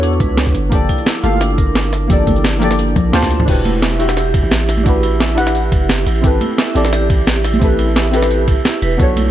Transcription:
Already playing: E2 B3 D4 E4 F#4 A4 B4 C#5 E5
0.03 D4, closed hi-hat
0.12 shaker
0.20 C#2 B4, kick, closed hi-hat, shaker
0.37 snare, closed hi-hat
0.47 kick, closed hi-hat, shaker
0.55 G1, closed hi-hat, shaker
0.69 F3 A#3 G4, kick, closed hi-hat
0.73 A4 D5
0.89 E4, kick, closed hi-hat, shaker
0.98 closed hi-hat
1.06 E4, snare, closed hi-hat
1.16 shaker
1.22 G1 A#3 F4 G4 A4 F5, closed hi-hat, high conga, shaker
1.41 D4, snare, closed hi-hat
1.50 shaker
1.58 A#4, kick, closed hi-hat, shaker
1.75 snare, closed hi-hat
1.85 closed hi-hat, shaker
1.93 snare, closed hi-hat, shaker
2.07 G1 F3 A#3 G4 A4, kick, closed hi-hat
2.13 D5
2.27 E4, kick, closed hi-hat, high conga, shaker
2.36 closed hi-hat
2.44 snare, closed hi-hat
2.54 shaker
2.59 F3 A#3 G4 A4, snare, closed hi-hat, high conga, shaker
2.64 D5
2.71 snare
2.79 D4, closed hi-hat
2.88 shaker
2.96 A#1 A#4, kick, closed hi-hat, high tom, shaker
3.12 D2 A#3 F4 G4 C5 A5, snare, closed hi-hat
3.22 kick, snare, closed hi-hat, shaker
3.31 closed hi-hat, shaker
3.40 mid tom
3.45 E1 D4 E4 F#4 G4, kick, closed hi-hat, crash
3.50 B4
3.65 E4, closed hi-hat, ride bell, high conga, shaker
3.82 E5, snare, closed hi-hat
3.92 shaker
3.98 D4 E4 F#4 G4 E5, closed hi-hat, ride bell, shaker
4.09 snare
4.17 G4, snare, closed hi-hat
4.26 shaker
4.34 kick, closed hi-hat, ride bell, shaker
4.43 A1
4.51 snare, closed hi-hat
4.61 shaker
4.69 E4, snare, closed hi-hat, ride bell, shaker
4.77 closed hi-hat, high conga
4.83 D4 E4 F#4 G4, kick, closed hi-hat
4.88 B4
5.03 E4, closed hi-hat, ride bell, shaker
5.20 E5, snare, closed hi-hat
5.30 shaker
5.35 D4 E4 G4 F#5, snare, closed hi-hat, ride bell, shaker
5.40 B4
5.47 snare
5.55 G4, closed hi-hat
5.64 shaker
5.72 F#1, kick, closed hi-hat, ride bell, shaker
5.89 snare, closed hi-hat
5.99 shaker
6.06 A1 E4, closed hi-hat, ride bell, shaker
6.16 closed hi-hat
6.21 C4 E4 G4 A4, kick, closed hi-hat
6.26 B4
6.41 E4, closed hi-hat, ride bell, high conga, shaker
6.58 E5, snare, closed hi-hat
6.67 shaker
6.74 A1 C4 E4 G4 A4 D5, closed hi-hat, ride bell, shaker
6.85 snare
6.93 G4, snare, closed hi-hat
7.02 shaker
7.10 kick, closed hi-hat, ride bell, shaker
7.27 snare, closed hi-hat
7.36 shaker
7.44 E4, snare, closed hi-hat, ride bell, shaker
7.53 closed hi-hat, high conga
7.59 A1 C4 E4 G4, kick, closed hi-hat
7.63 A4 B4
7.79 E4, closed hi-hat, ride bell, shaker
7.96 E5, snare, closed hi-hat
8.05 shaker
8.11 C4 E4 G4 A4, snare, closed hi-hat, ride bell, shaker
8.16 B4
8.23 snare
8.31 G4, closed hi-hat
8.40 shaker
8.48 E4, kick, closed hi-hat, ride bell, shaker
8.65 E4, snare, closed hi-hat
8.74 shaker
8.82 E1 B4, closed hi-hat, ride bell, shaker
8.91 closed hi-hat
8.97 B1 B3 D4 F#4, kick, closed hi-hat
9.01 A4 C#5
9.17 E4, closed hi-hat, ride bell, high conga, shaker

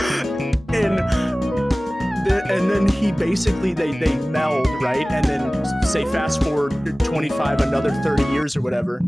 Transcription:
0.10 C#3, closed hi-hat
0.23 B3 E4 G#4 C#5, closed hi-hat, muted conga, high conga
0.39 C#3, closed hi-hat
0.53 kick, high tom, muted conga, high conga
0.68 G#1 B3 E4 G#4 C#5, mid tom
0.82 A1 E5, mid tom, muted conga, high conga, low conga
0.98 A#1, floor tom
1.12 B1 B3 D#4 A#4 C#5 D#5, kick, closed hi-hat, low conga
1.28 closed hi-hat
1.32 C#5
1.41 B3 D#4 A#4 D#5, closed hi-hat, muted conga, high conga
1.52 B4
1.57 C#2, closed hi-hat
1.71 B3 D#4 A#4 C#5, kick, snare, muted conga
1.86 closed hi-hat, high conga
1.91 A#5
2.00 B1, closed hi-hat, muted conga, low conga
2.11 G#5
2.16 closed hi-hat
2.29 B3 D#4 A#4 C#5 F#5, kick, closed hi-hat, high conga
2.45 B2, closed hi-hat
2.50 C#5
2.59 B3 D#4 A#4 D#5, closed hi-hat, muted conga, high conga
2.75 B1, closed hi-hat
2.88 C#2, kick, snare, muted conga, high conga
3.04 B3 D#4 A#4 C#5, closed hi-hat
3.18 A#1, closed hi-hat, muted conga, high conga, low conga
3.33 closed hi-hat
3.47 B1 B3 D#4 A#4 C#5, kick, closed hi-hat, muted conga, low conga
3.63 closed hi-hat
3.76 B3 D#4 A#4 D#5, closed hi-hat, high conga
3.92 B2, closed hi-hat
4.05 B3 D#4 A#4 C#5, kick, snare, muted conga
4.21 closed hi-hat, high conga
4.35 A#2 C#6, closed hi-hat, muted conga, low conga
4.51 closed hi-hat
4.65 B3 D#4 A#4 D#5 B5, muted slap bass stroke, kick, closed hi-hat, high conga
4.80 B2, closed hi-hat
4.85 A#5
4.94 B3 D#4 A#4 D#5, closed hi-hat, muted conga, high conga
5.05 G#5
5.09 B1, closed hi-hat
5.23 D#2 F#5, kick, snare, high conga
5.39 B3 D#4 A#4 C#5, closed hi-hat
5.45 D#5
5.53 C2, closed hi-hat, high conga, low conga
5.64 F#5
5.69 closed hi-hat
5.82 C#2 B3 E4 G#4 C#5 D#5, kick, closed hi-hat, muted conga, low conga
5.98 closed hi-hat
6.03 C#5
6.12 B3 E4 G#4 C#5, closed hi-hat, high conga
6.27 D#2, closed hi-hat
6.41 B3 E4 G#4 C#5, kick, snare, muted conga
6.57 closed hi-hat, high conga
6.70 C#2, closed hi-hat, low conga
6.86 closed hi-hat
7.00 B3 E4 G#4 A#4, kick, closed hi-hat, muted conga, high conga
7.15 C#3, closed hi-hat
7.29 B3 E4 G#4 C#5 D#5, closed hi-hat, muted conga, high conga
7.45 C#2 E5, closed hi-hat
7.59 D#2, kick, snare, muted conga, high conga
7.74 B3 E4 G#4 C#5, closed hi-hat
7.88 C2 G#5, closed hi-hat, high conga, low conga
8.04 closed hi-hat
8.17 C#2 B3 E4 G#4 C#5 C#6, kick, snare, crash

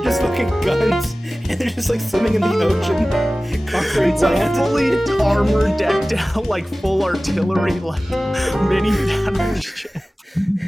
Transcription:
Already playing: D#2
0.05 C3 F4 F#4 A#4 C#5, kick
0.09 C#4
0.20 F2 F4, hi-hat pedal, ride
0.48 G#4, kick, ride
0.62 C#2 A#4, ride
0.92 F4
1.03 A#2, hi-hat pedal, ride
1.31 snare, ride
1.44 F2, ride
1.85 A2, hi-hat pedal, ride
2.01 snare
2.13 G3 C4 F4 A#4 D5, muted upright bass stroke, snare, ride
2.27 G2, ride
2.42 F4
2.52 A4
2.63 G4
2.68 F2 F3 A#3 D#4 A4 C5, hi-hat pedal, ride
2.73 A4
2.83 F4
2.92 D#4
2.98 kick, ride
3.04 C#4
3.10 A#1 A3 D4 G4 C5 D#5, ride
3.52 D2, hi-hat pedal, ride
3.81 ride
3.94 C2 D#4, ride
4.09 A#1
4.21 F1 G3 C4 D4 F4 A#4 D5, snare
4.35 A1 F4, hi-hat pedal, ride
4.64 A4, snare, ride
4.77 A#1 A#4, ride
5.06 G4, snare, ride
5.18 C2, hi-hat pedal, ride
5.23 D#4
5.35 C4
5.47 D4, snare, ride
5.60 D2 D#4, ride
5.87 A3 D4 G4 C5 D#5
6.01 D#2, snare, hi-hat pedal, ride
6.29 muted upright bass stroke, kick, ride
6.43 F2, ride
6.72 snare
6.84 D#2, hi-hat pedal
7.00 snare
7.14 snare
7.26 G2, snare
7.42 mid tom
7.55 G3 C4 F4 A#4 D5, mid tom
7.68 F2, snare, hi-hat pedal
7.97 kick, crash
8.10 A#1 C4
8.24 G#1
8.37 F1, kick
8.51 C2 D#3 G#3 C#4 G4 A#4, hi-hat pedal, ride
8.55 G#4
8.79 ride
8.92 G#1 G4, ride
9.34 G1, hi-hat pedal, ride
9.39 F4

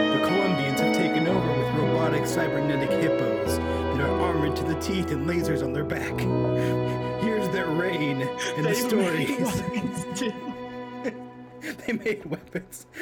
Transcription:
Already playing: F#2 A3 D#4 B4 D#5
0.28 C#4 F#5
0.77 A3 B3 D#4 B4
1.28 B1 B4
1.81 G3 E4 B4
2.33 D#4 C#5
2.87 G3 E4 B4
3.46 E2 G4 B4
4.07 G3 E4 F#4 B4
4.73 E4
5.41 G3 E4 B4
6.08 B1 B3 B4
6.16 B2
6.23 F#3
6.30 D#4
6.37 B4
6.44 D#5

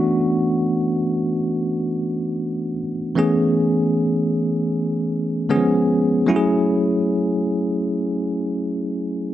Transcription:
Already playing: E3 A3 B3 C#4 D4 F#4
3.15 E3 A3 B3 C#4 G#4
5.49 D3 G#3 B3 C#4 G#4
5.56 F3
6.27 F#3 A3 C#4 E4 F#4
6.36 G#4

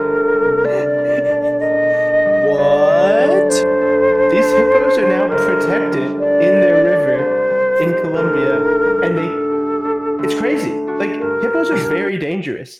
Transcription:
Already playing: G1 D4 A#4 D5
0.00 D2
0.33 G3
0.65 D4 D5
0.98 A#4
1.30 D4
1.61 A#4 D#5
1.93 D4
2.26 G3
2.56 G1 D5
2.88 D2
3.19 F#3
3.49 D4 C5
3.81 A4
4.11 D4
4.41 A4
4.71 D4
5.02 F#3
5.29 G1 A#4
5.61 D2
5.92 G3
6.19 D4 D5
6.52 A#4
6.85 D4
7.16 C2 C5
7.50 G3
7.83 D#4 G4
8.15 D2 A#4
8.52 A2
8.85 G3
9.17 D4 A4
9.52 G4
9.85 D4
10.19 D2
10.53 A3
10.87 D4 F#4
11.19 G2 A#4
11.71 G3 D4 G4

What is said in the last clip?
What? These hippos are now protected in their river in Colombia, and they, it's crazy. Like, hippos are very dangerous.